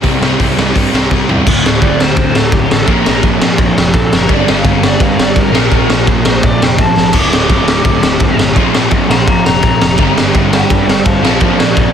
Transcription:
0.02 picked electric bass C2, overdriven electric guitar C3 G3 C4, kick, open hi-hat
0.20 picked electric bass C2, overdriven electric guitar C3 G3 C4, snare
0.39 picked electric bass C2, overdriven electric guitar C3 G3 C4, kick, open hi-hat
0.56 picked electric bass C2, overdriven electric guitar C3 G3 C4, snare
0.74 picked electric bass G2, overdriven electric guitar C3 G3 C4, kick, open hi-hat
0.92 picked electric bass C2, overdriven electric guitar C3 G3 C4, snare
1.10 picked electric bass C2, overdriven electric guitar C3 G3 C4, kick, snare
1.28 picked electric bass E2, overdriven electric guitar C3 G3 C4, floor tom
1.46 picked electric bass D1, overdriven electric guitar D2 A2 D3, kick, crash
1.66 picked electric bass D1, snare
1.82 picked electric bass D1, lead electric guitar D5, kick, ride
2.00 lead electric guitar C5, snare
2.16 picked electric bass D2, kick, ride
2.35 picked electric bass D1, lead electric guitar A4, snare
2.52 picked electric bass D1, lead electric guitar G4, kick, ride
2.71 picked electric bass A1, lead electric guitar A4, snare
2.86 picked electric bass A#1, overdriven electric guitar A#2 F3, lead electric guitar A#4, kick, ride
2.90 overdriven electric guitar A#3
3.06 picked electric bass A#1, snare
3.23 picked electric bass A#1, kick, ride
3.42 picked electric bass A#1, snare
3.58 picked electric bass A#1, kick, ride
3.77 picked electric bass F1, snare
3.94 picked electric bass A#1, lead electric guitar A4, kick, ride
4.13 picked electric bass F#1, lead electric guitar A#4, snare
4.27 picked electric bass G1, overdriven electric guitar G2 D3 G3, kick, ride
4.32 lead electric guitar D5
4.48 picked electric bass G1, lead electric guitar F5, snare
4.65 picked electric bass G1, kick, ride
4.83 lead electric guitar D5, snare
5.00 picked electric bass G2, lead electric guitar F5, kick, ride
5.18 picked electric bass G1, snare
5.22 lead electric guitar D5
5.36 picked electric bass G1, kick, ride
5.40 lead electric guitar A#4
5.52 picked electric bass A#1, overdriven electric guitar A#2 F3 A#3, snare
5.71 picked electric bass A#1, kick, ride
5.89 picked electric bass A#1, snare
6.07 picked electric bass A#1, kick, ride
6.25 picked electric bass A#1, lead electric guitar C5, snare
6.43 picked electric bass A#1, lead electric guitar D5, kick, ride
6.61 picked electric bass F1, lead electric guitar G5, snare
6.78 picked electric bass A#1, lead electric guitar A5, kick, ride
6.97 picked electric bass A#1, snare
7.11 picked electric bass D1, overdriven electric guitar D2 A2 D3, kick, splash, crash
7.16 lead electric guitar D6
7.32 picked electric bass D1, lead electric guitar D6, snare
7.50 picked electric bass D1, kick, ride
7.68 snare
7.85 picked electric bass D2, kick, ride
8.01 picked electric bass D1, snare
8.20 picked electric bass D1, kick, ride
8.37 picked electric bass G1, snare
8.54 picked electric bass A#1, overdriven electric guitar A#2 F3, kick, ride
8.59 overdriven electric guitar A#3
8.73 picked electric bass A#1, snare
8.91 picked electric bass A#1, kick, ride
9.10 picked electric bass A#1, lead electric guitar G5 C6, snare
9.26 picked electric bass A#1, lead electric guitar F5 A#5, kick, ride
9.45 picked electric bass F1, lead electric guitar A#5, snare
9.62 picked electric bass A#1, kick, ride
9.82 picked electric bass F1, snare
9.97 picked electric bass G1, overdriven electric guitar G2 D3 G3, kick, ride
10.17 picked electric bass G1, snare
10.35 picked electric bass G1, kick, ride
10.53 lead electric guitar D5 G5, snare
10.70 picked electric bass G2, lead electric guitar D5 G5, kick, ride
10.87 picked electric bass G1, lead electric guitar D5 G5, snare
11.04 picked electric bass G1, lead electric guitar C5 F5, kick, ride
11.22 picked electric bass A#1, overdriven electric guitar A#2 F3, lead electric guitar C5 F5, snare
11.26 overdriven electric guitar A#3
11.38 picked electric bass A#1, lead electric guitar C5 F5, kick, ride
11.58 picked electric bass A#1, lead electric guitar A#4 D5, snare
11.77 picked electric bass A#1, lead electric guitar A#4 D5, kick, ride

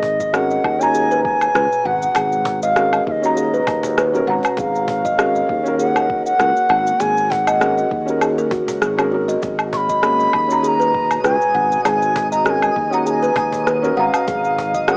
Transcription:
Already playing: fretless electric bass G#1, ambient pad B2 G#3 F#4, bansuri D#5
0.03 cajon bass
0.20 kalimba D#5, kick, shaker
0.33 felt piano C#4 F#4 A#4, kalimba G#4, bansuri F#5, cross-stick, shaker
0.51 kalimba D#5, shaker
0.64 fretless electric bass D#2, kick, low woodblock
0.79 felt piano C#4 F#4 A#5, bansuri G#5, shaker
0.94 kalimba G#4, shaker
1.11 kalimba B4, shaker
1.24 bansuri G#5, kick
1.41 low woodblock, shaker
1.55 fretless electric bass C#2, kalimba B4, cross-stick, shaker
1.72 shaker
1.85 fretless electric bass G#1, bansuri F#5, kalimba F#5
2.02 shaker
2.15 fretless electric bass G#1, kalimba G#4, cajon slap, low woodblock, shaker
2.32 shaker
2.45 cajon bass, cajon slap
2.62 kalimba D#5, bansuri F5, shaker
2.75 felt piano C#4 F#4 A#4, kalimba G#4, cross-stick, shaker
2.93 kalimba D#5, low woodblock, shaker
3.07 fretless electric bass D#2, bansuri F5, kick
3.11 bansuri D#5
3.22 felt piano C#4 F#4 A#5, shaker
3.37 kalimba G#4, shaker
3.54 kalimba B4, shaker
3.67 fretless electric bass D#2, cajon bass, kick, low woodblock
3.83 cajon bass, shaker
3.98 kalimba B4, cross-stick, shaker
4.13 felt piano C#4 F#4 A#4, shaker
4.26 fretless electric bass G#1, felt piano C#4 F#4 A#5, kalimba F#5
4.43 cajon slap, low woodblock, shaker
4.57 fretless electric bass G#1, ambient pad D#3 A#3, kalimba G#4, bansuri F5, kick, cajon slap, shaker
4.75 shaker
4.88 cajon bass
5.05 kalimba D#5, kick, shaker
5.17 felt piano C#4 F#4 A#4, kalimba G#4, cross-stick, low woodblock, shaker
5.35 kalimba D#5, shaker
5.49 fretless electric bass D#2, kick
5.63 felt piano C#4 F#4, shaker
5.68 felt piano A#4
5.79 kalimba G#4, bansuri F#5, shaker
5.96 kalimba A#4, low woodblock, shaker
6.10 kick
6.26 bansuri F#5, shaker
6.39 fretless electric bass C#2, kalimba A#4, cross-stick, shaker
6.56 shaker
6.69 fretless electric bass G#1, kalimba F#5, low woodblock
6.87 shaker
7.00 fretless electric bass G#1, kalimba G#4, bansuri G#5, cajon slap, shaker
7.17 shaker
7.30 bansuri F#5, cajon bass, cajon slap
7.47 kalimba D#5, low woodblock, shaker
7.60 felt piano C#4 F#4 A#4, kalimba G#4, cross-stick, shaker
7.77 kalimba D#5, shaker
7.91 fretless electric bass D#2, kick
8.06 felt piano C#4 F#4 A#4, shaker
8.21 kalimba G#4, low woodblock, shaker
8.38 kalimba A#4, shaker
8.51 kalimba F#4, cajon bass, kick
8.68 fretless electric bass C#2, cajon bass, shaker
8.82 fretless electric bass G#1, kalimba G#4, cross-stick, shaker
8.97 felt piano C#4 F#4 A#4, kalimba G#4, low woodblock, shaker
9.10 felt piano C#4 F#4 A#4, kalimba F#4
9.28 kalimba D#5, cajon slap, shaker
9.42 fretless electric bass G#1, ambient pad B2 G#3, kalimba G#4, synth texture D#5, kick, cajon slap, shaker
9.59 low woodblock, shaker
9.73 bansuri C#6, cajon bass
9.77 bansuri B5
9.90 kalimba D#5, kick, shaker
10.02 felt piano A#3 C#4 F#4, kalimba G#4, cross-stick, shaker
10.19 kalimba D#5, shaker
10.33 fretless electric bass D#2, kick, low woodblock
10.48 felt piano C#4 F#4, shaker
10.52 felt piano A#5
10.63 kalimba G#4, bansuri B5, shaker
10.68 bansuri A#5
10.80 kalimba B4, shaker
10.94 kick
11.11 low woodblock, shaker
11.24 fretless electric bass C#2, kalimba B4, bansuri G#5, cross-stick, shaker
11.41 shaker
11.54 fretless electric bass G#1, kalimba F#5
11.72 shaker
11.85 fretless electric bass G#1, kalimba G#4, bansuri G#5 A#5, cajon slap, low woodblock, shaker
12.02 shaker
12.16 cajon bass, cajon slap
12.32 kalimba D#5, bansuri A#5, shaker
12.45 felt piano C#4 F#4 A#4, kalimba G#4, bansuri A#5, cross-stick, shaker
12.50 bansuri G#5
12.62 kalimba D#5, low woodblock, shaker
12.76 fretless electric bass D#2, kick
12.90 felt piano C#4 F#4 A#5, bansuri F#5, shaker
13.06 kalimba G#4, bansuri G#5 A#5, shaker
13.23 kalimba B4, shaker
13.36 fretless electric bass D#2, cajon bass, kick, low woodblock
13.52 cajon bass, shaker
13.67 kalimba B4, cross-stick, shaker
13.82 felt piano C#4 F#4 A#4, shaker
13.96 fretless electric bass G#1, felt piano C#4 F#4 A#5, bansuri F5, kalimba F#5
14.14 cajon slap, low woodblock, shaker
14.27 fretless electric bass G#1, ambient pad D#3 A#3 F#4, kalimba G#4, kick, cajon slap, shaker
14.44 shaker
14.59 cajon bass
14.74 kalimba D#5, kick, shaker
14.87 felt piano C#4 F#4 A#4, kalimba G#4, bansuri F#5, cross-stick, low woodblock, shaker

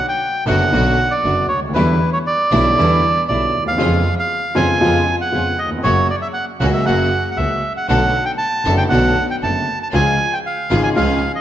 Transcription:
0.09 bandoneon G5
0.46 grand piano F#1 F#2 D3 F#3 B3 F#4, double bass F#1, string section B3 D4 F#4, bandoneon F#5
0.72 double bass B1, grand piano B1 B2 D3 F#3 B3 F#4, string section B3 D4 F#4
1.11 bandoneon D5
1.23 double bass F#1, grand piano F#1 F#2 D3 F#3 B3 F#4, string section B3 D4 F#4
1.48 double bass D2, bandoneon C#5
1.57 grand piano C#2
1.63 grand piano D2
1.69 grand piano D#2
1.74 double bass E2, grand piano E2 D3 E3 G3 B3 E4, string section G3 D4 E4, bandoneon B4
2.13 bandoneon C#5
2.27 bandoneon D5
2.51 double bass B1, grand piano B1 B2 D3 G3 B3 E4, string section G3 D4 E4
2.77 double bass E2, grand piano E2 D3 E3 G3 B3 E4, string section G3 D4 E4
3.28 double bass B1, grand piano B1 B2 D3 G3 B3 E4, string section G3 D4 E4, bandoneon D5
3.55 double bass D#2
3.60 grand piano D2
3.66 grand piano D#2, bandoneon F5
3.72 grand piano E2
3.78 grand piano F2 C#3 F3 G#3 B3 F4, double bass F2, string section B3 C#4 F4
4.19 bandoneon F5
4.55 grand piano F2 C#3 F3 G#3 B3 F4, double bass F2, string section B3 C#4 F4, bandoneon G#5
4.80 grand piano F2 C#3 F3 G#3 B3 F4, double bass F2, string section B3 C#4 F4
5.21 bandoneon F#5
5.32 grand piano F2 C#3 F3 G#3 B3 F4, double bass F2, string section B3 C#4 F4
5.59 bandoneon D#5
5.65 grand piano D#2
5.71 grand piano E2
5.78 grand piano F2
5.83 double bass F#1, grand piano F#2 C#3 F#3 A#3 F#4, string section A#3 C#4 F#4, bandoneon C#5
6.10 bandoneon D5
6.22 bandoneon E5
6.33 bandoneon F#5
6.60 double bass C#2, grand piano C#2 C#3 F#3 A#3 F#4, string section A#3 C#4 F#4, bandoneon F#5
6.73 bandoneon E5
6.85 double bass F#1, grand piano F#2 C#3 F#3 A#3 F#4, string section A#3 C#4 F#4, bandoneon F#5
7.31 bandoneon F#5
7.37 grand piano C#2 C#3 F#3 A#3 F#4, double bass C#2, string section A#3 C#4 F#4, bandoneon E5
7.77 bandoneon F#5
7.88 double bass B1, grand piano B1 B2 D3 A3 B3 F#4, string section B3 D4 A4, bandoneon F#5
8.25 bandoneon G5
8.38 bandoneon A5
8.65 double bass F#1, grand piano F#1 F#2 D3 A3 B3 F#4, string section B3 D4 A4
8.77 bandoneon G5
8.89 double bass B1, grand piano B1 B2 D3 A3 B3 F#4, string section B3 D4 A4, bandoneon F#5
9.30 bandoneon G5
9.42 double bass F#1, grand piano F#1 F#2 D3 A3 B3 F#4, string section B3 D4 A4, bandoneon A5
9.83 bandoneon A5
9.92 grand piano C#2 C#3 F3 G#3 F4, double bass C#2, string section C#4 F4 G#4, bandoneon G#5
10.33 bandoneon G5
10.46 bandoneon F5
10.70 double bass G#1, grand piano G#1 G#2 C#3 F3 G#3 F4, string section C#4 F4 G#4
10.83 bandoneon G#5
10.96 grand piano C#2 C#3 F3 G#3 F4, double bass C#2, string section C#4 F4 G#4, bandoneon F5
11.35 bandoneon D#5

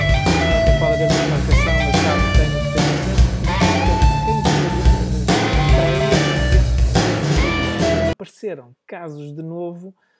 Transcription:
Already playing: fingered electric bass G1
0.01 electric slide guitar E5
0.09 kick, open hi-hat
0.14 electric slide guitar G5
0.25 fingered electric bass E2, snare, open hi-hat
0.41 electric slide guitar E5
0.51 fingered electric bass A2, kick, open hi-hat
0.66 fingered electric bass D2, kick, open hi-hat
0.92 fingered electric bass D2, open hi-hat
1.09 fingered electric bass D2, snare, open hi-hat
1.34 fingered electric bass B1, open hi-hat
1.51 electric slide guitar D5, kick, open hi-hat
1.68 electric slide guitar E5
1.78 electric slide guitar G5, open hi-hat
1.91 fingered electric bass F#2, snare, open hi-hat
2.10 electric slide guitar D5
2.19 kick, open hi-hat
2.34 fingered electric bass D2, kick, open hi-hat
2.60 fingered electric bass D2, open hi-hat
2.75 fingered electric bass D2, snare, open hi-hat
3.02 fingered electric bass B1, open hi-hat
3.12 snare
3.18 kick, open hi-hat
3.44 electric slide guitar D5, kick, open hi-hat
3.49 electric slide guitar B5
3.60 fingered electric bass F#2, electric slide guitar E5 A5, snare, open hi-hat
3.75 electric slide guitar A5
3.86 kick, snare, open hi-hat
4.02 fingered electric bass D2, kick, open hi-hat
4.28 fingered electric bass D2, open hi-hat
4.43 fingered electric bass D2, snare, open hi-hat
4.69 fingered electric bass B1, open hi-hat
4.78 snare
4.85 kick, open hi-hat
5.12 open hi-hat
5.27 fingered electric bass A2, electric slide guitar B4 G5, snare, open hi-hat
5.42 electric slide guitar B4 G5
5.53 fingered electric bass D3, electric slide guitar B4, kick, open hi-hat
5.59 electric slide guitar G5
5.69 fingered electric bass D2, electric slide guitar G4, kick, open hi-hat
5.73 electric slide guitar E5
5.86 electric slide guitar G4 E5
5.95 fingered electric bass D2, open hi-hat
6.00 electric slide guitar G4 E5
6.11 fingered electric bass D2, snare, open hi-hat
6.15 electric slide guitar D5
6.36 fingered electric bass B1, open hi-hat
6.51 kick, open hi-hat
6.78 kick, open hi-hat
6.94 fingered electric bass A2, snare, open hi-hat
7.19 fingered electric bass D3, snare
7.30 snare
7.36 fingered electric bass E1, overdriven electric guitar E3 G#3 B3 E4 G#4, electric slide guitar D5, kick, crash
7.63 closed hi-hat
7.77 fingered electric bass E1, snare, closed hi-hat
7.83 electric slide guitar E5
7.95 electric slide guitar E5
8.05 electric slide guitar B4, closed hi-hat

